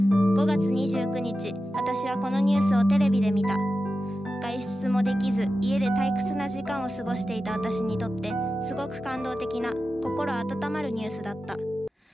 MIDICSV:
0, 0, Header, 1, 2, 480
1, 0, Start_track
1, 0, Key_signature, 1, "major"
1, 0, Tempo, 815217
1, 61, Time_signature, 3, 2, 24, 8
1, 1500, Tempo, 879765
1, 1980, Tempo, 823045
1, 2460, Tempo, 800000
1, 3900, Tempo, 827586
1, 4860, Tempo, 877193
1, 5820, Tempo, 916031
1, 6772, End_track
2, 0, Start_track
2, 0, Title_t, "Harp"
2, 0, Program_c, 0, 46
2, 0, Note_on_c, 0, 52, 50
2, 0, Note_on_c, 0, 55, 62
2, 0, Note_on_c, 0, 59, 51
2, 0, Note_on_c, 0, 60, 56
2, 0, Note_on_c, 0, 67, 54
2, 0, Note_on_c, 0, 71, 64
2, 0, Note_on_c, 0, 72, 63
2, 0, Note_on_c, 0, 83, 84
2, 0, Note_on_c, 0, 84, 81
2, 62, Note_on_c, 0, 45, 66
2, 66, Note_on_c, 0, 86, 91
2, 71, Note_on_c, 0, 74, 67
2, 76, Note_off_c, 0, 52, 0
2, 81, Note_off_c, 0, 84, 0
2, 82, Note_off_c, 0, 60, 0
2, 84, Note_off_c, 0, 72, 0
2, 314, Note_on_c, 0, 52, 52
2, 395, Note_off_c, 0, 59, 0
2, 550, Note_on_c, 0, 59, 59
2, 553, Note_on_c, 0, 88, 91
2, 560, Note_on_c, 0, 76, 74
2, 784, Note_off_c, 0, 67, 0
2, 791, Note_on_c, 0, 67, 56
2, 893, Note_off_c, 0, 83, 0
2, 895, Note_off_c, 0, 71, 0
2, 1018, Note_off_c, 0, 59, 0
2, 1023, Note_on_c, 0, 59, 60
2, 1025, Note_on_c, 0, 83, 87
2, 1034, Note_on_c, 0, 71, 64
2, 1253, Note_off_c, 0, 55, 0
2, 1260, Note_on_c, 0, 55, 60
2, 1493, Note_off_c, 0, 86, 0
2, 1499, Note_off_c, 0, 74, 0
2, 1500, Note_on_c, 0, 43, 69
2, 1502, Note_on_c, 0, 86, 83
2, 1505, Note_on_c, 0, 74, 64
2, 1519, Note_off_c, 0, 45, 0
2, 1521, Note_off_c, 0, 52, 0
2, 1744, Note_on_c, 0, 50, 52
2, 1977, Note_off_c, 0, 59, 0
2, 1983, Note_off_c, 0, 83, 0
2, 1983, Note_on_c, 0, 59, 57
2, 1985, Note_on_c, 0, 95, 95
2, 1990, Note_on_c, 0, 83, 78
2, 2219, Note_off_c, 0, 67, 0
2, 2226, Note_on_c, 0, 67, 56
2, 2453, Note_off_c, 0, 59, 0
2, 2459, Note_on_c, 0, 59, 56
2, 2461, Note_on_c, 0, 93, 94
2, 2466, Note_on_c, 0, 81, 68
2, 2698, Note_off_c, 0, 55, 0
2, 2705, Note_on_c, 0, 55, 57
2, 2813, Note_off_c, 0, 88, 0
2, 2821, Note_off_c, 0, 76, 0
2, 2941, Note_on_c, 0, 36, 63
2, 2946, Note_on_c, 0, 91, 82
2, 2949, Note_on_c, 0, 79, 68
2, 2961, Note_off_c, 0, 43, 0
2, 2961, Note_off_c, 0, 86, 0
2, 2964, Note_off_c, 0, 50, 0
2, 2964, Note_off_c, 0, 74, 0
2, 2964, Note_off_c, 0, 81, 0
2, 3187, Note_on_c, 0, 43, 51
2, 3276, Note_off_c, 0, 93, 0
2, 3303, Note_off_c, 0, 71, 0
2, 3418, Note_off_c, 0, 59, 0
2, 3423, Note_on_c, 0, 59, 53
2, 3425, Note_on_c, 0, 90, 88
2, 3431, Note_on_c, 0, 78, 67
2, 3659, Note_on_c, 0, 66, 49
2, 3894, Note_off_c, 0, 59, 0
2, 3900, Note_on_c, 0, 59, 52
2, 3901, Note_on_c, 0, 88, 82
2, 3906, Note_on_c, 0, 76, 65
2, 4136, Note_on_c, 0, 54, 55
2, 4297, Note_off_c, 0, 95, 0
2, 4302, Note_off_c, 0, 83, 0
2, 4374, Note_on_c, 0, 38, 55
2, 4380, Note_on_c, 0, 86, 78
2, 4384, Note_on_c, 0, 74, 62
2, 4398, Note_off_c, 0, 36, 0
2, 4399, Note_off_c, 0, 55, 0
2, 4399, Note_off_c, 0, 67, 0
2, 4399, Note_off_c, 0, 91, 0
2, 4400, Note_off_c, 0, 43, 0
2, 4401, Note_off_c, 0, 79, 0
2, 4613, Note_on_c, 0, 45, 49
2, 4846, Note_off_c, 0, 59, 0
2, 4848, Note_off_c, 0, 90, 0
2, 4851, Note_on_c, 0, 59, 52
2, 4853, Note_off_c, 0, 78, 0
2, 4857, Note_on_c, 0, 90, 77
2, 4860, Note_on_c, 0, 78, 66
2, 5079, Note_off_c, 0, 66, 0
2, 5079, Note_off_c, 0, 88, 0
2, 5084, Note_on_c, 0, 66, 45
2, 5085, Note_off_c, 0, 76, 0
2, 5086, Note_on_c, 0, 88, 71
2, 5091, Note_on_c, 0, 76, 58
2, 5322, Note_off_c, 0, 86, 0
2, 5323, Note_off_c, 0, 38, 0
2, 5329, Note_on_c, 0, 38, 57
2, 5329, Note_on_c, 0, 86, 69
2, 5330, Note_off_c, 0, 74, 0
2, 5336, Note_on_c, 0, 74, 56
2, 5345, Note_off_c, 0, 66, 0
2, 5346, Note_off_c, 0, 45, 0
2, 5346, Note_off_c, 0, 59, 0
2, 5347, Note_off_c, 0, 90, 0
2, 5348, Note_off_c, 0, 54, 0
2, 5349, Note_off_c, 0, 78, 0
2, 5564, Note_on_c, 0, 60, 45
2, 5569, Note_on_c, 0, 64, 46
2, 5812, Note_on_c, 0, 43, 53
2, 5816, Note_on_c, 0, 83, 65
2, 5820, Note_on_c, 0, 71, 47
2, 5835, Note_off_c, 0, 88, 0
2, 5836, Note_off_c, 0, 60, 0
2, 5837, Note_off_c, 0, 64, 0
2, 5838, Note_off_c, 0, 38, 0
2, 5838, Note_off_c, 0, 76, 0
2, 6059, Note_on_c, 0, 50, 46
2, 6298, Note_on_c, 0, 59, 45
2, 6540, Note_on_c, 0, 69, 47
2, 6772, Note_off_c, 0, 43, 0
2, 6772, Note_off_c, 0, 50, 0
2, 6772, Note_off_c, 0, 59, 0
2, 6772, Note_off_c, 0, 69, 0
2, 6772, Note_off_c, 0, 71, 0
2, 6772, Note_off_c, 0, 74, 0
2, 6772, Note_off_c, 0, 83, 0
2, 6772, Note_off_c, 0, 86, 0
2, 6772, End_track
0, 0, End_of_file